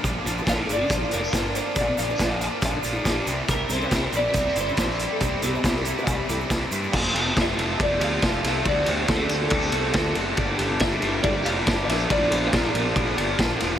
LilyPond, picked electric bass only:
\new Staff \with { instrumentName = "Picked electric bass" } { \clef bass \time 4/4 \key bes \lydian \tempo 4 = 139 bes,,8 bes,,8 bes,,8 g,,8 bes,,8 f,,8 g,,4 | bes,,8 bes,,8 bes,,4 bes,,8 bes,,8 bes,,8 c,8 | c,8 c,8 c,8 bes,,8 c,8 g,,8 bes,,4 | c,8 c,8 c,4 c,8 c,8 c,8 g,8 |
f,,8 f,,8 f,,8 f,,8 f,,8 d,8 f,,8 c,8 | d,8 d,8 d,8 d,8 d,8 c,8 d,8 fis,,8 | g,,8 g,,8 g,,8 g,,8 g,,8 f,,8 g,,8 bes,,8 | bes,,8 bes,,8 bes,,8 bes,,8 bes,,8 g,,8 bes,,8 e,,8 | }